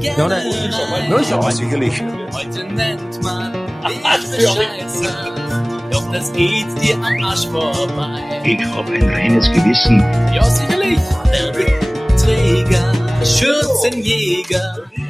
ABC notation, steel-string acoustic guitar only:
X:1
M:4/4
L:1/16
Q:1/4=107
K:Eblyd
V:1 name="Steel-string acoustic guitar" clef=bass
B,, B,,3 B, _G, E, B,, E, B,, B,, B,,3 B, G, | E, B,, E, B,, B,, B,,3 B, _G, E, B,, E, B,, B,, B,, | z2 B, F, D, B,, D, B,, B,, B,,3 B, F, D, B,, | D, B,, B,, B,,3 B, F, D, B,, D D B, B, B, F, |
B,, E, _G, B, G, z E,2 B,, E, B,, E, G, B, G, z | E,2 B,, E, B,, E, _G, B, G, z E,2 B,, E, B,, E, |]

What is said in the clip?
Et on a... Non, ça va. sicherlich. Heute nennt man dich Bescheißer, doch das geht dir am Arsch vorbei. Ich habe ein reines Gewissen. Ja, sicherlich. Werbeträger, Schürzenjäger,